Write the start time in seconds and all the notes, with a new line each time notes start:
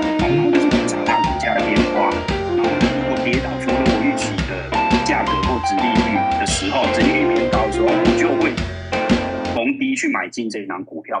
0.01 E2 D#4, snare, ride
0.19 A#1 F4, kick, snare, ride
0.53 A#2 F3 G#3 D4, snare, ride
0.70 A#1 A#2 F3 G#3 D4, kick, snare, ride
1.06 A#1 A#5, snare, ride
1.24 D2 G5, kick, snare, ride
1.43 F5
1.58 D2 A#2 F3 G#3 D4 D5, snare, ride
1.75 F2 A#2 F3 G#3 D4 C5, kick, snare, ride
1.96 B4
2.11 E1 A#4, snare, ride
2.28 F1 G4, kick, snare, ride
2.49 F4
2.63 F1 F2 D#3 A3 C4 D4, snare, ride
2.80 C2 F2 D#3 A3 C4, kick, snare, ride
3.01 C4
3.16 C2, snare, ride
3.33 C2, kick, snare, ride
3.68 C2 F2 D#3 A3 C4, snare, ride
3.84 A1 F2 D#3 A3 C4, kick, snare, ride
4.20 A1, snare, ride
4.38 C2, kick, snare, ride
4.72 C3 G3 A#3 E4 A5, snare, ride
4.90 C2 C3 G3 A#3 E4, kick, snare, ride
5.25 C2 C6, snare, ride
5.43 E2 A5, kick, snare, ride
5.64 G5
5.77 E2 C3 G3 A#3 E4, snare, ride
5.81 A5
5.95 G2 C3 G3 A#3 E4, kick, snare, ride
6.16 G5
6.30 E2, snare, ride
6.48 F1, kick, snare, crash
6.82 F1 F2 D#3 A3 C4, snare, ride
6.87 C5
6.99 C2 F2 D#3 A3 C4, kick, snare, ride
7.03 G4
7.21 F4
7.36 C2 C5, snare, ride
7.53 C2, kick, snare, ride
7.57 G4
7.74 F4
7.87 C2 F2 D#3 A3 C4 F4, snare, ride
8.04 A1 F2 D#3 A3 C4, kick, snare, ride
8.40 A1, snare, ride
8.57 F1, kick, snare, ride
8.92 F2 D#3 A3 C4, snare, ride
9.09 F1 F2 D#3 A3 C4, kick, snare, ride
9.45 F1, snare, ride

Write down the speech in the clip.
哦，然后就是观察它股价的变化。然后它如果跌到符合我预期的价格或殖利率的时候，殖利率变高的时候，我就会逢低去买进这一档股票。